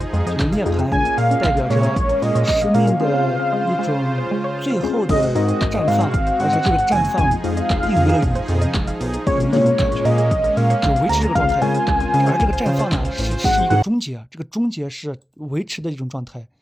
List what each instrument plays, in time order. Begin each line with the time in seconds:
Already playing: supersaw synth F3 D#4 G#4, soft synth lead D#5
0.00 synth arpeggio sound C5, closed hi-hat, shaker
0.13 analog synth bass F2, synth arpeggio sound G#3, shaker
0.26 analog synth bass F2, synth arpeggio sound D#5, closed hi-hat, shaker
0.39 analog synth bass F1, kick, clap, closed hi-hat, shaker
0.53 synth arpeggio sound F5, closed hi-hat, shaker
0.65 analog synth bass F2, synth arpeggio sound G#3, tine electric piano C4 D#4 F4 G#4, shaker
0.79 synth arpeggio sound C4, closed hi-hat, shaker
0.91 analog synth bass A#1, supersaw synth G#3 A#3 C#4, synth arpeggio sound G#3, tine electric piano A#3 C#4 F4 G#4, soft synth lead G#5, kick, closed hi-hat, shaker
1.05 synth arpeggio sound A#3, closed hi-hat, shaker
1.18 analog synth bass A#2, soft synth lead F5, open hi-hat, shaker
1.31 synth arpeggio sound C#4, closed hi-hat, shaker
1.44 analog synth bass A#1, synth arpeggio sound G#3, kick, clap, closed hi-hat, shaker
1.57 closed hi-hat, shaker
1.70 analog synth bass A#2, synth arpeggio sound G#3, soft synth lead C#5, open hi-hat, shaker
1.83 closed hi-hat, shaker
1.96 analog synth bass A#1, kick, closed hi-hat, shaker
2.09 synth arpeggio sound A#4, closed hi-hat, shaker
2.22 analog synth bass A#2, synth arpeggio sound G#3, soft synth lead D#5, open hi-hat, shaker
2.35 analog synth bass A#2, synth arpeggio sound C#5, closed hi-hat, shaker
2.48 analog synth bass A#1, kick, clap, closed hi-hat, shaker
2.61 synth arpeggio sound F5, closed hi-hat, shaker
2.74 analog synth bass A#2, synth arpeggio sound G#3, tine electric piano A#3 C#4 F4 G#4, soft synth lead F5, open hi-hat, shaker
2.87 synth arpeggio sound A#3, closed hi-hat, shaker
3.00 supersaw synth C#3 F4 C5, synth arpeggio sound G#3, tine electric piano C4 C#4 F4 G#4
3.14 synth arpeggio sound C4
3.40 synth arpeggio sound C#4
3.53 synth arpeggio sound G#3
3.79 synth arpeggio sound G#3
4.18 synth arpeggio sound C5
4.31 synth arpeggio sound G#3
4.44 synth arpeggio sound C#5
4.70 synth arpeggio sound F5
4.83 synth arpeggio sound G#3, tine electric piano C4 C#4 F4 G#4
4.96 synth arpeggio sound C4
5.09 analog synth bass G#1, supersaw synth G#3 C4 F#4, tine electric piano G#3 C4 D#4 F#4 G#4, synth arpeggio sound G#3, soft synth lead D#5, kick, closed hi-hat, crash, shaker
5.23 closed hi-hat, shaker
5.35 analog synth bass G#2, tine electric piano G#3 C4 D#4 F#4 A#4, synth arpeggio sound G#3, soft synth lead D#5, open hi-hat, shaker
5.48 synth arpeggio sound D#4, closed hi-hat, shaker
5.61 analog synth bass G#1, synth arpeggio sound G#3, kick, clap, closed hi-hat, shaker
5.74 synth arpeggio sound F#4, closed hi-hat, shaker
5.87 analog synth bass G#2, synth arpeggio sound G#3, soft synth lead F5, open hi-hat, shaker
6.01 synth arpeggio sound G#4, closed hi-hat, shaker
6.14 analog synth bass G#1, kick, closed hi-hat, shaker
6.27 synth arpeggio sound C5, closed hi-hat, shaker
6.40 analog synth bass G#2, soft synth lead F#5, open hi-hat, shaker
6.53 synth arpeggio sound D#5, closed hi-hat, shaker
6.66 analog synth bass G#1, synth arpeggio sound G#3, kick, clap, closed hi-hat, shaker
6.79 synth arpeggio sound F#5, closed hi-hat, shaker
6.92 analog synth bass F#1, soft synth lead G#5, open hi-hat, shaker
7.05 closed hi-hat, shaker
7.18 analog synth bass F1, supersaw synth F3 D#4 G#4, tine electric piano G#3 C4 D#4 F4 G#4, synth arpeggio sound G#3, soft synth lead G#5, kick, closed hi-hat, shaker
7.32 closed hi-hat, shaker
7.44 analog synth bass F2, tine electric piano G#3 C4 D#4 F4 G#4, synth arpeggio sound G#3, soft synth lead F5, open hi-hat, shaker
7.57 synth arpeggio sound D#4, closed hi-hat, shaker
7.70 analog synth bass F1, synth arpeggio sound G#3, kick, clap, closed hi-hat, shaker
7.83 synth arpeggio sound F4, closed hi-hat, shaker
7.96 analog synth bass F2, synth arpeggio sound G#3, open hi-hat, shaker
8.09 synth arpeggio sound G#4, closed hi-hat, shaker
8.23 analog synth bass F1, kick, closed hi-hat, shaker
8.35 synth arpeggio sound C5, closed hi-hat, shaker
8.48 analog synth bass F2, open hi-hat, shaker
8.61 synth arpeggio sound D#5, closed hi-hat, shaker
8.74 analog synth bass F1, synth arpeggio sound G#3, kick, clap, closed hi-hat, shaker
8.87 synth arpeggio sound F5, closed hi-hat, shaker
9.00 analog synth bass B1, open hi-hat, shaker
9.14 closed hi-hat, shaker
9.26 analog synth bass A#1, supersaw synth G#3 A#3 C#4, synth arpeggio sound G#3, tine electric piano G#3 A#3 C#4 F4 G#4, soft synth lead C#5, kick, closed hi-hat, shaker
9.40 closed hi-hat, shaker
9.52 analog synth bass A#2, tine electric piano G#3 A#3 C#4 F4 G#4, synth arpeggio sound G#3, soft synth lead C#5, open hi-hat, shaker
9.66 synth arpeggio sound C#4, closed hi-hat, shaker
9.79 analog synth bass A#1, synth arpeggio sound G#3, kick, clap, closed hi-hat, shaker
9.92 synth arpeggio sound F4, closed hi-hat, shaker
10.05 analog synth bass A#2, synth arpeggio sound G#3, soft synth lead D#5, open hi-hat, shaker
10.18 synth arpeggio sound G#4, closed hi-hat, shaker
10.31 analog synth bass A#1, kick, closed hi-hat, shaker
10.44 synth arpeggio sound A#4, closed hi-hat, shaker
10.57 analog synth bass A#2, soft synth lead F5, open hi-hat, shaker
10.70 synth arpeggio sound C#5, closed hi-hat, shaker
10.83 analog synth bass A#1, synth arpeggio sound G#3, kick, clap, closed hi-hat, shaker
10.96 synth arpeggio sound F5, closed hi-hat, shaker
11.09 analog synth bass D2, soft synth lead A#5, open hi-hat, shaker
11.22 closed hi-hat, shaker
11.35 analog synth bass C#2, supersaw synth C#3 F4 C5, tine electric piano G#3 C4 C#4 F4 G#4, synth arpeggio sound G#3, soft synth lead F5, kick, closed hi-hat, shaker
11.49 closed hi-hat, shaker
11.61 analog synth bass C#3, tine electric piano G#3 C4 C#4 F4 A#4, synth arpeggio sound G#3, soft synth lead G#5, open hi-hat, shaker
11.74 synth arpeggio sound C#4, closed hi-hat, shaker
11.87 analog synth bass C#2, synth arpeggio sound G#3, kick, clap, closed hi-hat, shaker
12.00 synth arpeggio sound F4, closed hi-hat, shaker
12.14 analog synth bass C#3, synth arpeggio sound G#3, open hi-hat, shaker
12.26 synth arpeggio sound G#4, closed hi-hat, shaker
12.40 analog synth bass C#2, kick, closed hi-hat, shaker
12.53 synth arpeggio sound C5, closed hi-hat, shaker
12.66 analog synth bass C#3, open hi-hat, shaker
12.79 synth arpeggio sound C#5, closed hi-hat, shaker
12.92 analog synth bass C#2, synth arpeggio sound G#3, kick, clap, closed hi-hat, shaker
13.05 synth arpeggio sound F5, closed hi-hat, shaker
13.18 analog synth bass A1, open hi-hat, shaker
13.31 closed hi-hat, shaker
13.44 analog synth bass G#1, supersaw synth G#3 F#4, synth arpeggio sound G#3, tine electric piano G#3 C4 D#4 F#4 G#4, soft synth lead F#5, kick, closed hi-hat, shaker
13.57 closed hi-hat, shaker
13.70 analog synth bass G#2, synth arpeggio sound G#3, tine electric piano G#3 C4 D#4 F#4 G#4, soft synth lead F#5, open hi-hat, shaker